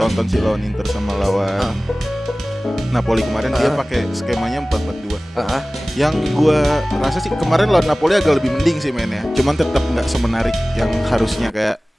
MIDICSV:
0, 0, Header, 1, 5, 480
1, 0, Start_track
1, 0, Tempo, 387597
1, 573, Time_signature, 3, 2, 24, 8
1, 14238, End_track
2, 0, Start_track
2, 0, Title_t, "Grand piano"
2, 0, Program_c, 0, 0
2, 419, Note_on_c, 0, 47, 60
2, 421, Note_on_c, 0, 57, 55
2, 428, Note_on_c, 0, 61, 54
2, 430, Note_on_c, 0, 68, 68
2, 434, Note_on_c, 0, 63, 56
2, 564, Note_off_c, 0, 47, 0
2, 565, Note_off_c, 0, 57, 0
2, 569, Note_off_c, 0, 61, 0
2, 570, Note_off_c, 0, 68, 0
2, 572, Note_off_c, 0, 63, 0
2, 915, Note_on_c, 0, 69, 72
2, 1064, Note_off_c, 0, 69, 0
2, 1096, Note_on_c, 0, 71, 70
2, 1374, Note_off_c, 0, 71, 0
2, 1383, Note_on_c, 0, 69, 68
2, 1537, Note_off_c, 0, 69, 0
2, 1582, Note_on_c, 0, 71, 67
2, 1856, Note_off_c, 0, 71, 0
2, 2340, Note_on_c, 0, 71, 77
2, 2495, Note_off_c, 0, 71, 0
2, 2528, Note_on_c, 0, 73, 79
2, 2808, Note_off_c, 0, 73, 0
2, 2825, Note_on_c, 0, 71, 74
2, 2977, Note_off_c, 0, 71, 0
2, 3019, Note_on_c, 0, 73, 68
2, 3274, Note_on_c, 0, 57, 72
2, 3278, Note_on_c, 0, 61, 67
2, 3280, Note_on_c, 0, 63, 61
2, 3287, Note_on_c, 0, 68, 76
2, 3293, Note_off_c, 0, 73, 0
2, 3429, Note_off_c, 0, 57, 0
2, 3431, Note_off_c, 0, 61, 0
2, 3432, Note_off_c, 0, 63, 0
2, 3435, Note_off_c, 0, 68, 0
2, 3783, Note_on_c, 0, 73, 82
2, 3927, Note_on_c, 0, 57, 53
2, 3931, Note_on_c, 0, 61, 46
2, 3935, Note_off_c, 0, 73, 0
2, 3939, Note_on_c, 0, 63, 43
2, 3943, Note_on_c, 0, 68, 56
2, 3984, Note_on_c, 0, 75, 83
2, 4255, Note_off_c, 0, 75, 0
2, 4269, Note_on_c, 0, 73, 77
2, 4418, Note_off_c, 0, 73, 0
2, 4461, Note_on_c, 0, 75, 75
2, 4629, Note_off_c, 0, 75, 0
2, 4653, Note_off_c, 0, 57, 0
2, 4654, Note_off_c, 0, 61, 0
2, 4658, Note_off_c, 0, 63, 0
2, 4661, Note_off_c, 0, 68, 0
2, 4886, Note_on_c, 0, 61, 55
2, 4887, Note_on_c, 0, 57, 59
2, 4897, Note_on_c, 0, 64, 60
2, 4897, Note_on_c, 0, 68, 67
2, 5163, Note_off_c, 0, 57, 0
2, 5163, Note_off_c, 0, 61, 0
2, 5168, Note_off_c, 0, 68, 0
2, 5169, Note_off_c, 0, 64, 0
2, 5222, Note_on_c, 0, 73, 74
2, 5374, Note_off_c, 0, 73, 0
2, 5409, Note_on_c, 0, 78, 79
2, 5834, Note_off_c, 0, 78, 0
2, 5845, Note_on_c, 0, 57, 53
2, 5854, Note_on_c, 0, 61, 48
2, 5859, Note_on_c, 0, 63, 48
2, 5865, Note_on_c, 0, 69, 51
2, 6122, Note_off_c, 0, 57, 0
2, 6126, Note_off_c, 0, 61, 0
2, 6129, Note_off_c, 0, 63, 0
2, 6132, Note_off_c, 0, 69, 0
2, 6654, Note_on_c, 0, 71, 63
2, 6809, Note_off_c, 0, 71, 0
2, 6845, Note_on_c, 0, 76, 68
2, 7272, Note_off_c, 0, 76, 0
2, 7589, Note_on_c, 0, 56, 64
2, 7600, Note_on_c, 0, 61, 56
2, 7603, Note_on_c, 0, 62, 59
2, 7608, Note_on_c, 0, 66, 68
2, 8207, Note_off_c, 0, 56, 0
2, 8212, Note_off_c, 0, 61, 0
2, 8214, Note_off_c, 0, 62, 0
2, 8216, Note_off_c, 0, 66, 0
2, 8290, Note_on_c, 0, 81, 77
2, 8554, Note_on_c, 0, 56, 67
2, 8560, Note_on_c, 0, 61, 56
2, 8566, Note_on_c, 0, 62, 59
2, 8567, Note_off_c, 0, 81, 0
2, 8569, Note_on_c, 0, 66, 71
2, 8576, Note_on_c, 0, 79, 89
2, 8707, Note_off_c, 0, 56, 0
2, 8710, Note_off_c, 0, 61, 0
2, 8713, Note_off_c, 0, 62, 0
2, 8714, Note_off_c, 0, 66, 0
2, 8730, Note_off_c, 0, 79, 0
2, 8759, Note_on_c, 0, 80, 85
2, 9041, Note_off_c, 0, 80, 0
2, 9044, Note_on_c, 0, 57, 64
2, 9050, Note_on_c, 0, 61, 56
2, 9054, Note_on_c, 0, 63, 56
2, 9056, Note_on_c, 0, 79, 92
2, 9059, Note_on_c, 0, 71, 75
2, 9210, Note_off_c, 0, 79, 0
2, 9244, Note_on_c, 0, 78, 80
2, 9524, Note_off_c, 0, 78, 0
2, 9532, Note_on_c, 0, 75, 88
2, 9655, Note_off_c, 0, 57, 0
2, 9658, Note_off_c, 0, 61, 0
2, 9660, Note_off_c, 0, 63, 0
2, 9662, Note_off_c, 0, 71, 0
2, 9688, Note_off_c, 0, 75, 0
2, 9728, Note_on_c, 0, 71, 65
2, 10006, Note_off_c, 0, 71, 0
2, 10023, Note_on_c, 0, 73, 87
2, 10156, Note_on_c, 0, 74, 62
2, 10174, Note_off_c, 0, 73, 0
2, 10187, Note_off_c, 0, 74, 0
2, 10215, Note_on_c, 0, 75, 79
2, 10490, Note_off_c, 0, 75, 0
2, 10492, Note_on_c, 0, 73, 85
2, 10649, Note_off_c, 0, 73, 0
2, 10695, Note_on_c, 0, 72, 73
2, 11434, Note_on_c, 0, 57, 63
2, 11440, Note_on_c, 0, 60, 62
2, 11441, Note_on_c, 0, 63, 57
2, 11449, Note_on_c, 0, 66, 76
2, 11588, Note_off_c, 0, 57, 0
2, 11591, Note_off_c, 0, 60, 0
2, 11592, Note_off_c, 0, 63, 0
2, 11596, Note_off_c, 0, 66, 0
2, 11917, Note_on_c, 0, 59, 73
2, 11919, Note_on_c, 0, 63, 61
2, 11922, Note_on_c, 0, 64, 64
2, 11935, Note_on_c, 0, 68, 79
2, 12062, Note_off_c, 0, 72, 0
2, 12534, Note_off_c, 0, 59, 0
2, 12535, Note_off_c, 0, 63, 0
2, 12537, Note_off_c, 0, 64, 0
2, 12543, Note_off_c, 0, 68, 0
2, 12914, Note_on_c, 0, 76, 98
2, 13344, Note_off_c, 0, 76, 0
2, 13376, Note_on_c, 0, 58, 75
2, 13377, Note_on_c, 0, 63, 65
2, 13384, Note_on_c, 0, 64, 62
2, 13386, Note_on_c, 0, 68, 78
2, 13392, Note_on_c, 0, 75, 90
2, 13983, Note_off_c, 0, 75, 0
2, 13985, Note_off_c, 0, 58, 0
2, 13986, Note_off_c, 0, 63, 0
2, 13989, Note_off_c, 0, 64, 0
2, 13990, Note_off_c, 0, 68, 0
2, 14026, Note_on_c, 0, 58, 50
2, 14032, Note_on_c, 0, 63, 50
2, 14034, Note_on_c, 0, 64, 47
2, 14038, Note_on_c, 0, 68, 55
2, 14238, Note_off_c, 0, 58, 0
2, 14238, Note_off_c, 0, 63, 0
2, 14238, Note_off_c, 0, 64, 0
2, 14238, Note_off_c, 0, 68, 0
2, 14238, End_track
3, 0, Start_track
3, 0, Title_t, "Upright bass"
3, 0, Program_c, 1, 32
3, 92, Note_on_c, 1, 42, 82
3, 558, Note_off_c, 1, 42, 0
3, 574, Note_on_c, 1, 35, 73
3, 1038, Note_off_c, 1, 35, 0
3, 1055, Note_on_c, 1, 37, 76
3, 1518, Note_off_c, 1, 37, 0
3, 1529, Note_on_c, 1, 32, 79
3, 1994, Note_off_c, 1, 32, 0
3, 2004, Note_on_c, 1, 28, 74
3, 2472, Note_off_c, 1, 28, 0
3, 2484, Note_on_c, 1, 33, 79
3, 2951, Note_off_c, 1, 33, 0
3, 2960, Note_on_c, 1, 32, 77
3, 3428, Note_off_c, 1, 32, 0
3, 3443, Note_on_c, 1, 35, 79
3, 3910, Note_off_c, 1, 35, 0
3, 3923, Note_on_c, 1, 37, 74
3, 4390, Note_off_c, 1, 37, 0
3, 4396, Note_on_c, 1, 39, 84
3, 4865, Note_off_c, 1, 39, 0
3, 4877, Note_on_c, 1, 42, 75
3, 5346, Note_off_c, 1, 42, 0
3, 5354, Note_on_c, 1, 37, 78
3, 5824, Note_off_c, 1, 37, 0
3, 5835, Note_on_c, 1, 39, 81
3, 6126, Note_off_c, 1, 39, 0
3, 6317, Note_on_c, 1, 40, 74
3, 6785, Note_off_c, 1, 40, 0
3, 6794, Note_on_c, 1, 37, 81
3, 7263, Note_off_c, 1, 37, 0
3, 7274, Note_on_c, 1, 38, 77
3, 7442, Note_off_c, 1, 38, 0
3, 7442, Note_on_c, 1, 35, 53
3, 7593, Note_off_c, 1, 35, 0
3, 7600, Note_on_c, 1, 32, 56
3, 7743, Note_off_c, 1, 32, 0
3, 7750, Note_on_c, 1, 35, 82
3, 8222, Note_off_c, 1, 35, 0
3, 8234, Note_on_c, 1, 32, 76
3, 8703, Note_off_c, 1, 32, 0
3, 8714, Note_on_c, 1, 33, 82
3, 9184, Note_off_c, 1, 33, 0
3, 9194, Note_on_c, 1, 35, 82
3, 9664, Note_off_c, 1, 35, 0
3, 9682, Note_on_c, 1, 39, 84
3, 9970, Note_off_c, 1, 39, 0
3, 10161, Note_on_c, 1, 42, 89
3, 10323, Note_off_c, 1, 42, 0
3, 10323, Note_on_c, 1, 39, 56
3, 10483, Note_off_c, 1, 39, 0
3, 10491, Note_on_c, 1, 35, 57
3, 10631, Note_off_c, 1, 35, 0
3, 10638, Note_on_c, 1, 44, 78
3, 10929, Note_off_c, 1, 44, 0
3, 11126, Note_on_c, 1, 42, 82
3, 11413, Note_off_c, 1, 42, 0
3, 11608, Note_on_c, 1, 39, 81
3, 12073, Note_off_c, 1, 39, 0
3, 12082, Note_on_c, 1, 37, 77
3, 12551, Note_off_c, 1, 37, 0
3, 12566, Note_on_c, 1, 35, 75
3, 12731, Note_off_c, 1, 35, 0
3, 12731, Note_on_c, 1, 32, 54
3, 12875, Note_off_c, 1, 32, 0
3, 12883, Note_on_c, 1, 28, 64
3, 13034, Note_off_c, 1, 28, 0
3, 13046, Note_on_c, 1, 28, 84
3, 13514, Note_off_c, 1, 28, 0
3, 13526, Note_on_c, 1, 30, 78
3, 13995, Note_off_c, 1, 30, 0
3, 14010, Note_on_c, 1, 32, 85
3, 14238, Note_off_c, 1, 32, 0
3, 14238, End_track
4, 0, Start_track
4, 0, Title_t, "Muted upright bass strokes"
4, 6149, Note_on_c, 9, 29, 34
4, 6273, Note_off_c, 9, 29, 0
4, 10001, Note_on_c, 9, 29, 39
4, 10125, Note_off_c, 9, 29, 0
4, 10965, Note_on_c, 9, 29, 37
4, 11089, Note_off_c, 9, 29, 0
4, 11437, Note_on_c, 9, 29, 35
4, 11561, Note_off_c, 9, 29, 0
4, 14238, End_track
5, 0, Start_track
5, 0, Title_t, "Drums"
5, 96, Note_on_c, 9, 38, 54
5, 96, Note_on_c, 9, 44, 48
5, 220, Note_off_c, 9, 38, 0
5, 220, Note_off_c, 9, 44, 0
5, 407, Note_on_c, 9, 36, 66
5, 410, Note_on_c, 9, 49, 65
5, 530, Note_off_c, 9, 36, 0
5, 533, Note_off_c, 9, 49, 0
5, 576, Note_on_c, 9, 36, 19
5, 699, Note_off_c, 9, 36, 0
5, 1051, Note_on_c, 9, 36, 21
5, 1054, Note_on_c, 9, 44, 60
5, 1054, Note_on_c, 9, 51, 63
5, 1175, Note_off_c, 9, 36, 0
5, 1178, Note_off_c, 9, 44, 0
5, 1178, Note_off_c, 9, 51, 0
5, 1356, Note_on_c, 9, 51, 55
5, 1480, Note_off_c, 9, 51, 0
5, 1526, Note_on_c, 9, 44, 64
5, 1527, Note_on_c, 9, 36, 24
5, 1649, Note_off_c, 9, 44, 0
5, 1651, Note_off_c, 9, 36, 0
5, 1832, Note_on_c, 9, 51, 41
5, 1956, Note_off_c, 9, 51, 0
5, 2002, Note_on_c, 9, 51, 61
5, 2004, Note_on_c, 9, 36, 22
5, 2126, Note_off_c, 9, 51, 0
5, 2128, Note_off_c, 9, 36, 0
5, 2484, Note_on_c, 9, 36, 20
5, 2488, Note_on_c, 9, 44, 55
5, 2488, Note_on_c, 9, 51, 66
5, 2607, Note_off_c, 9, 36, 0
5, 2612, Note_off_c, 9, 44, 0
5, 2612, Note_off_c, 9, 51, 0
5, 2792, Note_on_c, 9, 51, 40
5, 2915, Note_off_c, 9, 51, 0
5, 2962, Note_on_c, 9, 36, 21
5, 2965, Note_on_c, 9, 51, 58
5, 3086, Note_off_c, 9, 36, 0
5, 3089, Note_off_c, 9, 51, 0
5, 3441, Note_on_c, 9, 36, 21
5, 3442, Note_on_c, 9, 51, 60
5, 3565, Note_off_c, 9, 36, 0
5, 3566, Note_off_c, 9, 51, 0
5, 3920, Note_on_c, 9, 36, 23
5, 3926, Note_on_c, 9, 44, 51
5, 3926, Note_on_c, 9, 51, 67
5, 4044, Note_off_c, 9, 36, 0
5, 4049, Note_off_c, 9, 44, 0
5, 4049, Note_off_c, 9, 51, 0
5, 4230, Note_on_c, 9, 51, 38
5, 4354, Note_off_c, 9, 51, 0
5, 4399, Note_on_c, 9, 36, 20
5, 4401, Note_on_c, 9, 44, 47
5, 4401, Note_on_c, 9, 51, 64
5, 4523, Note_off_c, 9, 36, 0
5, 4524, Note_off_c, 9, 44, 0
5, 4524, Note_off_c, 9, 51, 0
5, 4877, Note_on_c, 9, 36, 20
5, 4877, Note_on_c, 9, 51, 52
5, 5001, Note_off_c, 9, 36, 0
5, 5001, Note_off_c, 9, 51, 0
5, 5356, Note_on_c, 9, 36, 20
5, 5360, Note_on_c, 9, 51, 59
5, 5480, Note_off_c, 9, 36, 0
5, 5483, Note_off_c, 9, 51, 0
5, 5836, Note_on_c, 9, 36, 18
5, 5836, Note_on_c, 9, 44, 57
5, 5836, Note_on_c, 9, 51, 63
5, 5960, Note_off_c, 9, 36, 0
5, 5960, Note_off_c, 9, 44, 0
5, 5960, Note_off_c, 9, 51, 0
5, 6315, Note_on_c, 9, 51, 62
5, 6316, Note_on_c, 9, 36, 17
5, 6439, Note_off_c, 9, 51, 0
5, 6440, Note_off_c, 9, 36, 0
5, 6794, Note_on_c, 9, 36, 21
5, 6794, Note_on_c, 9, 44, 51
5, 6794, Note_on_c, 9, 51, 63
5, 6918, Note_off_c, 9, 36, 0
5, 6918, Note_off_c, 9, 44, 0
5, 6918, Note_off_c, 9, 51, 0
5, 7107, Note_on_c, 9, 38, 52
5, 7107, Note_on_c, 9, 51, 42
5, 7230, Note_off_c, 9, 38, 0
5, 7230, Note_off_c, 9, 51, 0
5, 7274, Note_on_c, 9, 36, 28
5, 7275, Note_on_c, 9, 44, 58
5, 7275, Note_on_c, 9, 51, 64
5, 7398, Note_off_c, 9, 36, 0
5, 7399, Note_off_c, 9, 44, 0
5, 7399, Note_off_c, 9, 51, 0
5, 7577, Note_on_c, 9, 51, 42
5, 7701, Note_off_c, 9, 51, 0
5, 7750, Note_on_c, 9, 51, 59
5, 7753, Note_on_c, 9, 36, 22
5, 7874, Note_off_c, 9, 51, 0
5, 7877, Note_off_c, 9, 36, 0
5, 8228, Note_on_c, 9, 44, 53
5, 8228, Note_on_c, 9, 51, 70
5, 8233, Note_on_c, 9, 36, 23
5, 8352, Note_off_c, 9, 44, 0
5, 8352, Note_off_c, 9, 51, 0
5, 8357, Note_off_c, 9, 36, 0
5, 8548, Note_on_c, 9, 51, 41
5, 8671, Note_off_c, 9, 51, 0
5, 8714, Note_on_c, 9, 36, 21
5, 8715, Note_on_c, 9, 51, 63
5, 8838, Note_off_c, 9, 36, 0
5, 8839, Note_off_c, 9, 51, 0
5, 9197, Note_on_c, 9, 36, 22
5, 9199, Note_on_c, 9, 51, 58
5, 9321, Note_off_c, 9, 36, 0
5, 9323, Note_off_c, 9, 51, 0
5, 9679, Note_on_c, 9, 36, 22
5, 9681, Note_on_c, 9, 44, 52
5, 9681, Note_on_c, 9, 51, 72
5, 9803, Note_off_c, 9, 36, 0
5, 9805, Note_off_c, 9, 44, 0
5, 9805, Note_off_c, 9, 51, 0
5, 9993, Note_on_c, 9, 51, 45
5, 10117, Note_off_c, 9, 51, 0
5, 10162, Note_on_c, 9, 36, 21
5, 10164, Note_on_c, 9, 44, 52
5, 10164, Note_on_c, 9, 51, 66
5, 10286, Note_off_c, 9, 36, 0
5, 10288, Note_off_c, 9, 44, 0
5, 10288, Note_off_c, 9, 51, 0
5, 10476, Note_on_c, 9, 51, 43
5, 10600, Note_off_c, 9, 51, 0
5, 10643, Note_on_c, 9, 36, 20
5, 10645, Note_on_c, 9, 51, 59
5, 10766, Note_off_c, 9, 36, 0
5, 10768, Note_off_c, 9, 51, 0
5, 11125, Note_on_c, 9, 36, 25
5, 11128, Note_on_c, 9, 51, 68
5, 11249, Note_off_c, 9, 36, 0
5, 11252, Note_off_c, 9, 51, 0
5, 11603, Note_on_c, 9, 44, 60
5, 11603, Note_on_c, 9, 51, 75
5, 11604, Note_on_c, 9, 36, 24
5, 11727, Note_off_c, 9, 44, 0
5, 11727, Note_off_c, 9, 51, 0
5, 11728, Note_off_c, 9, 36, 0
5, 11914, Note_on_c, 9, 51, 46
5, 12038, Note_off_c, 9, 51, 0
5, 12085, Note_on_c, 9, 36, 22
5, 12086, Note_on_c, 9, 51, 62
5, 12209, Note_off_c, 9, 36, 0
5, 12210, Note_off_c, 9, 51, 0
5, 12395, Note_on_c, 9, 38, 42
5, 12519, Note_off_c, 9, 38, 0
5, 12564, Note_on_c, 9, 44, 57
5, 12564, Note_on_c, 9, 51, 68
5, 12565, Note_on_c, 9, 36, 18
5, 12688, Note_off_c, 9, 44, 0
5, 12688, Note_off_c, 9, 51, 0
5, 12689, Note_off_c, 9, 36, 0
5, 12876, Note_on_c, 9, 51, 45
5, 13000, Note_off_c, 9, 51, 0
5, 13047, Note_on_c, 9, 36, 19
5, 13047, Note_on_c, 9, 44, 55
5, 13047, Note_on_c, 9, 51, 72
5, 13171, Note_off_c, 9, 36, 0
5, 13171, Note_off_c, 9, 44, 0
5, 13171, Note_off_c, 9, 51, 0
5, 13359, Note_on_c, 9, 51, 47
5, 13482, Note_off_c, 9, 51, 0
5, 13528, Note_on_c, 9, 36, 26
5, 13532, Note_on_c, 9, 51, 57
5, 13652, Note_off_c, 9, 36, 0
5, 13656, Note_off_c, 9, 51, 0
5, 13845, Note_on_c, 9, 51, 47
5, 13969, Note_off_c, 9, 51, 0
5, 14009, Note_on_c, 9, 44, 58
5, 14009, Note_on_c, 9, 51, 71
5, 14010, Note_on_c, 9, 36, 19
5, 14133, Note_off_c, 9, 44, 0
5, 14133, Note_off_c, 9, 51, 0
5, 14134, Note_off_c, 9, 36, 0
5, 14238, End_track
0, 0, End_of_file